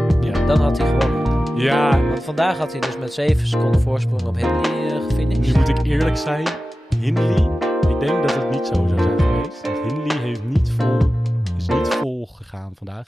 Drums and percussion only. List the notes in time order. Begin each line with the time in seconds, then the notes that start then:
0.10 kick, closed hi-hat
0.35 clap, closed hi-hat
0.56 kick, closed hi-hat
0.81 closed hi-hat
1.02 clap, closed hi-hat
1.26 closed hi-hat
1.47 closed hi-hat
1.71 closed hi-hat
1.92 kick, closed hi-hat
2.17 closed hi-hat
2.38 closed hi-hat
2.62 closed hi-hat
2.83 clap, closed hi-hat
3.08 closed hi-hat
3.28 kick, closed hi-hat
3.53 closed hi-hat
3.74 kick, closed hi-hat
3.98 closed hi-hat
4.19 closed hi-hat
4.44 closed hi-hat
4.65 clap, closed hi-hat
4.90 closed hi-hat
5.11 closed hi-hat
5.35 closed hi-hat
5.55 kick, closed hi-hat
5.80 closed hi-hat
6.01 closed hi-hat
6.26 closed hi-hat
6.47 clap, closed hi-hat
6.72 closed hi-hat
6.92 closed hi-hat
7.17 closed hi-hat
7.37 kick, closed hi-hat
7.62 clap, closed hi-hat
7.83 kick, closed hi-hat
8.08 closed hi-hat
8.29 clap, closed hi-hat
8.54 closed hi-hat
8.75 closed hi-hat
8.99 closed hi-hat
9.19 kick, closed hi-hat
9.44 closed hi-hat
9.65 closed hi-hat
9.90 closed hi-hat
10.11 clap, closed hi-hat
10.35 closed hi-hat
10.55 kick, closed hi-hat
10.80 closed hi-hat
11.01 kick, closed hi-hat
11.26 closed hi-hat
11.46 closed hi-hat
11.71 closed hi-hat
11.92 clap, closed hi-hat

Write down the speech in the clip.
Ja. dan had hij gewonnen. Ja, Want vandaag had hij dus met zeven seconden voorsprong op Hindley gefinished. nu moet ik eerlijk zijn. Hindley, ik denk dat het niet zo zou zijn geweest. Want Hindley heeft niet vol, is niet vol gegaan vandaag.